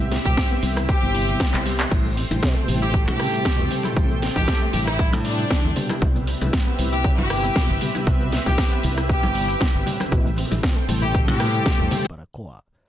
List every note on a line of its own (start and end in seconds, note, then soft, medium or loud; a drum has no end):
0.00 0.17 C2 loud
0.00 0.10 B3 medium
0.00 1.88 C4 medium
0.00 1.88 G4 medium
0.00 5.72 C5 medium
0.00 1.88 E5 medium
0.11 0.24 C4 medium
0.11 snare medium
0.11 open hi-hat loud
0.25 0.33 C2 medium
0.25 0.34 C3 medium
0.25 0.34 G3 medium
0.25 0.34 B3 medium
0.25 0.30 E4 medium
0.25 0.35 E4 medium
0.25 0.42 G4 loud
0.25 kick medium
0.25 shaker medium
0.37 0.46 G3 medium
0.37 kick loud
0.37 snare loud
0.37 shaker medium
0.51 0.58 B3 loud
0.51 shaker soft
0.63 0.94 C2 medium
0.63 0.79 C3 medium
0.63 0.79 G3 medium
0.63 0.79 B3 medium
0.63 0.68 C4 medium
0.63 0.79 E4 loud
0.63 open hi-hat medium
0.76 0.81 E4 loud
0.76 cross-stick medium
0.76 shaker medium
0.88 0.97 G3 medium
0.88 1.61 G4 medium
0.88 kick loud
0.88 shaker medium
1.02 1.33 G1 medium
1.02 1.25 C3 medium
1.02 1.26 G3 medium
1.02 1.13 B3 medium
1.02 1.26 B3 medium
1.02 1.26 E4 loud
1.02 shaker soft
1.14 1.19 E4 medium
1.14 open hi-hat loud
1.28 1.51 C3 medium
1.28 1.51 G3 medium
1.28 1.51 B3 medium
1.28 1.35 C4 medium
1.28 1.51 E4 medium
1.28 shaker medium
1.40 1.52 C4 loud
1.40 kick loud
1.40 snare loud
1.40 shaker medium
1.54 1.84 C2 loud
1.54 1.62 C3 medium
1.54 1.64 G3 medium
1.54 1.63 G3 medium
1.54 1.63 B3 medium
1.54 1.63 E4 medium
1.54 clap medium
1.54 shaker soft
1.65 1.89 C3 medium
1.65 1.89 G3 medium
1.65 1.78 G3 medium
1.65 1.89 B3 medium
1.65 1.89 G4 medium
1.65 open hi-hat medium
1.80 1.87 C4 medium
1.80 clap loud
1.80 shaker medium
1.91 2.23 A1 loud
1.91 2.07 C3 medium
1.91 2.07 G3 medium
1.91 1.99 G3 medium
1.91 5.72 A3 medium
1.91 2.07 A3 medium
1.91 2.07 E4 loud
1.91 5.72 A4 medium
1.91 5.72 G5 medium
1.91 kick loud
1.91 crash medium
1.91 shaker medium
2.05 2.16 A3 medium
2.05 shaker soft
2.17 2.29 C4 medium
2.17 open hi-hat loud
2.30 2.38 A1 medium
2.30 2.39 C3 medium
2.30 2.39 G3 medium
2.30 2.40 A3 medium
2.30 2.35 E4 medium
2.30 2.40 E4 medium
2.30 high conga medium
2.30 shaker medium
2.42 2.51 G3 medium
2.42 kick loud
2.42 snare loud
2.42 shaker medium
2.56 2.63 A3 loud
2.56 shaker soft
2.68 3.08 A1 medium
2.68 2.84 C3 medium
2.68 2.84 G3 medium
2.68 2.84 A3 medium
2.68 2.73 C4 medium
2.68 2.84 E4 loud
2.68 open hi-hat medium
2.82 2.86 E4 loud
2.82 2.98 G4 medium
2.82 shaker medium
2.94 3.02 G3 medium
2.94 kick loud
2.94 shaker medium
3.07 3.38 A2 medium
3.07 3.31 C3 medium
3.07 3.31 G3 medium
3.07 3.18 A3 medium
3.07 3.31 A3 medium
3.07 3.31 E4 loud
3.07 3.79 G4 loud
3.07 high conga medium
3.07 shaker soft
3.19 3.32 C4 medium
3.19 cross-stick medium
3.19 open hi-hat loud
3.33 3.55 C3 medium
3.33 3.56 G3 medium
3.33 3.56 A3 medium
3.33 3.38 E4 medium
3.33 3.56 E4 medium
3.33 shaker medium
3.45 3.53 G3 medium
3.45 kick loud
3.45 snare loud
3.45 high conga medium
3.45 shaker medium
3.59 3.67 E2 medium
3.59 3.68 C3 medium
3.59 3.68 G3 medium
3.59 3.66 A3 loud
3.59 3.68 A3 medium
3.59 3.68 E4 medium
3.59 shaker soft
3.70 3.94 C3 medium
3.70 3.94 G3 medium
3.70 3.94 A3 medium
3.70 3.76 C4 medium
3.70 3.94 G4 loud
3.70 open hi-hat medium
3.70 low conga medium
3.83 3.89 E4 loud
3.83 high conga medium
3.83 shaker medium
3.96 4.28 A1 medium
3.96 4.12 C3 medium
3.96 4.12 G3 medium
3.96 4.05 G3 medium
3.96 4.12 A3 medium
3.96 4.13 E4 loud
3.96 kick loud
3.96 shaker medium
4.11 4.21 A3 medium
4.11 shaker soft
4.22 4.34 C4 medium
4.22 snare medium
4.22 open hi-hat loud
4.36 4.43 A1 medium
4.36 4.44 C3 medium
4.36 4.45 G3 medium
4.36 4.45 A3 medium
4.36 4.40 E4 medium
4.36 4.45 E4 medium
4.36 4.52 G4 medium
4.36 kick medium
4.36 high conga medium
4.36 shaker medium
4.48 4.56 G3 medium
4.48 kick loud
4.48 snare loud
4.48 shaker medium
4.62 4.69 A3 loud
4.62 shaker soft
4.73 5.13 A1 loud
4.73 4.89 C3 medium
4.73 4.89 G3 medium
4.73 4.89 A3 medium
4.73 4.78 C4 medium
4.73 4.89 E4 loud
4.73 4.84 G4 medium
4.73 open hi-hat loud
4.73 high conga medium
4.87 5.03 E4 medium
4.87 4.92 E4 loud
4.87 cross-stick medium
4.87 shaker medium
4.99 5.07 G3 medium
4.99 kick loud
4.99 shaker medium
5.12 5.43 A2 loud
5.12 5.36 C3 medium
5.12 5.36 G3 medium
5.12 5.23 A3 medium
5.12 5.36 A3 medium
5.12 5.36 E4 medium
5.12 high conga medium
5.12 shaker soft
5.25 5.37 C4 medium
5.25 5.82 D4 loud
5.25 open hi-hat loud
5.39 5.61 C3 medium
5.39 5.61 G3 medium
5.39 5.61 A3 medium
5.39 5.43 E4 medium
5.39 5.61 E4 medium
5.39 shaker medium
5.50 5.59 G3 medium
5.50 kick loud
5.50 snare loud
5.50 high conga medium
5.50 shaker medium
5.64 5.72 E2 medium
5.64 5.73 C3 medium
5.64 5.73 G3 medium
5.64 5.71 A3 loud
5.64 5.73 A3 medium
5.64 5.73 E4 medium
5.64 shaker soft
5.76 5.99 C3 medium
5.76 5.99 G3 medium
5.76 5.99 B3 medium
5.76 10.08 C4 medium
5.76 5.81 C4 medium
5.76 10.08 G4 medium
5.76 5.99 G4 loud
5.76 10.08 B4 medium
5.76 10.08 E5 medium
5.76 open hi-hat medium
5.76 low conga medium
5.89 5.94 E4 loud
5.89 cross-stick medium
5.89 high conga loud
5.89 shaker medium
6.02 6.33 C2 loud
6.02 6.17 C3 loud
6.02 6.10 G3 medium
6.02 6.17 G3 medium
6.02 6.18 B3 medium
6.02 6.18 E4 loud
6.02 kick loud
6.02 shaker medium
6.16 6.26 B3 medium
6.16 shaker soft
6.27 6.40 C4 medium
6.27 open hi-hat loud
6.41 6.49 C2 medium
6.41 6.50 C3 medium
6.41 6.50 G3 medium
6.41 6.50 B3 medium
6.41 6.45 E4 medium
6.41 6.50 E4 medium
6.41 high conga loud
6.41 shaker medium
6.53 6.61 G3 medium
6.53 kick loud
6.53 snare loud
6.53 shaker medium
6.67 6.74 B3 loud
6.67 shaker soft
6.78 7.18 C2 medium
6.78 6.94 C3 loud
6.78 6.94 G3 medium
6.78 6.94 B3 medium
6.78 6.84 C4 medium
6.78 6.95 E4 loud
6.78 open hi-hat loud
6.92 6.97 E4 loud
6.92 7.09 G4 medium
6.92 shaker medium
7.04 7.12 G3 medium
7.04 kick loud
7.04 shaker medium
7.18 7.49 G1 loud
7.18 7.41 C3 medium
7.18 7.41 G3 medium
7.18 7.41 B3 medium
7.18 7.29 B3 medium
7.18 7.41 E4 loud
7.18 7.90 G4 loud
7.18 high conga loud
7.18 shaker soft
7.30 7.42 C4 medium
7.30 cross-stick medium
7.30 open hi-hat loud
7.44 7.66 C3 medium
7.44 7.66 G3 medium
7.44 7.66 B3 medium
7.44 7.48 E4 medium
7.44 7.67 E4 medium
7.44 shaker medium
7.56 7.64 G3 medium
7.56 kick loud
7.56 snare loud
7.56 high conga medium
7.56 shaker medium
7.69 7.77 G1 medium
7.69 7.78 C3 medium
7.69 7.78 G3 medium
7.69 7.77 B3 loud
7.69 7.78 B3 medium
7.69 7.78 E4 medium
7.69 shaker soft
7.81 8.04 C3 medium
7.81 8.04 G3 medium
7.81 8.04 B3 medium
7.81 7.86 C4 medium
7.81 8.04 G4 loud
7.81 open hi-hat medium
7.81 low conga medium
7.95 7.99 E4 loud
7.95 high conga medium
7.95 shaker medium
8.07 8.38 C2 loud
8.07 8.22 C3 loud
8.07 8.23 E4 loud
8.07 kick loud
8.07 shaker medium
8.21 8.31 B3 medium
8.21 shaker soft
8.32 8.45 C4 medium
8.32 snare medium
8.32 open hi-hat loud
8.46 8.54 C2 medium
8.46 8.55 C3 medium
8.46 8.55 G3 medium
8.46 8.55 B3 medium
8.46 8.50 E4 medium
8.46 8.55 E4 medium
8.46 8.63 G4 medium
8.46 kick medium
8.46 high conga loud
8.46 shaker medium
8.58 8.66 G3 medium
8.58 kick loud
8.58 snare loud
8.58 shaker medium
8.72 8.79 B3 loud
8.72 shaker soft
8.83 9.24 C2 loud
8.83 8.99 C3 loud
8.83 8.99 G3 medium
8.83 9.00 B3 medium
8.83 8.89 C4 medium
8.83 9.00 E4 loud
8.83 open hi-hat loud
8.83 high conga medium
8.97 9.02 E4 loud
8.97 cross-stick medium
8.97 shaker medium
9.09 9.17 G3 medium
9.09 9.81 G4 loud
9.09 kick loud
9.09 shaker medium
9.23 9.54 G1 medium
9.23 9.46 C3 medium
9.23 9.46 G3 medium
9.23 9.33 B3 medium
9.23 9.46 B3 medium
9.23 9.46 E4 medium
9.23 high conga medium
9.23 shaker soft
9.35 9.47 G3 loud
9.35 open hi-hat loud
9.48 9.56 E4 loud
9.48 shaker medium
9.60 9.70 C3 medium
9.60 9.71 G3 medium
9.60 9.71 B3 medium
9.60 9.71 E4 loud
9.60 9.65 B4 medium
9.60 kick loud
9.60 snare loud
9.60 high conga medium
9.60 shaker medium
9.74 9.82 G1 medium
9.74 9.79 G4 medium
9.74 shaker soft
9.86 9.98 G3 loud
9.86 open hi-hat medium
9.86 low conga medium
10.00 10.04 C4 medium
10.00 cross-stick medium
10.00 high conga loud
10.00 shaker medium
10.11 10.43 A1 loud
10.11 10.27 C3 loud
10.11 10.20 G3 medium
10.11 10.28 G3 medium
10.11 10.28 A3 medium
10.11 12.07 A3 medium
10.11 10.28 E4 loud
10.11 12.07 A4 medium
10.11 12.07 C5 medium
10.11 12.07 G5 medium
10.11 kick loud
10.11 shaker medium
10.26 10.36 A3 medium
10.26 shaker soft
10.38 10.50 C4 medium
10.38 open hi-hat loud
10.51 10.59 A1 medium
10.51 10.60 C3 medium
10.51 10.60 G3 medium
10.51 10.60 A3 medium
10.51 10.55 E4 medium
10.51 10.60 E4 medium
10.51 high conga medium
10.51 shaker medium
10.63 10.71 G3 medium
10.63 kick loud
10.63 snare loud
10.63 shaker medium
10.76 10.84 A3 loud
10.76 shaker soft
10.88 11.28 A1 loud
10.88 11.05 C3 loud
10.88 11.05 G3 medium
10.88 11.05 A3 medium
10.88 10.94 C4 medium
10.88 11.05 E4 loud
10.88 open hi-hat loud
10.88 high conga medium
11.02 11.07 E4 loud
11.02 11.19 G4 loud
11.02 shaker medium
11.14 11.22 G3 medium
11.14 kick loud
11.14 shaker medium
11.28 11.59 A2 medium
11.28 11.51 C3 medium
11.28 11.51 G3 medium
11.28 11.39 A3 medium
11.28 11.52 A3 medium
11.28 11.52 E4 medium
11.28 12.00 G4 loud
11.28 high conga medium
11.28 shaker soft
11.40 11.52 C4 medium
11.40 cross-stick medium
11.40 open hi-hat loud
11.54 11.76 C3 medium
11.54 11.77 G3 medium
11.54 11.77 A3 medium
11.54 11.58 E4 medium
11.54 11.77 E4 medium
11.54 shaker medium
11.66 11.74 G3 medium
11.66 kick loud
11.66 snare loud
11.66 high conga medium
11.66 shaker medium
11.79 11.87 E2 medium
11.79 11.88 C3 medium
11.79 11.88 G3 medium
11.79 11.86 A3 loud
11.79 11.88 A3 medium
11.79 11.89 E4 medium
11.79 shaker soft
11.91 12.07 C3 medium
11.91 12.07 G3 medium
11.91 12.07 A3 medium
11.91 11.96 C4 medium
11.91 12.07 G4 medium
11.91 open hi-hat medium
11.91 low conga medium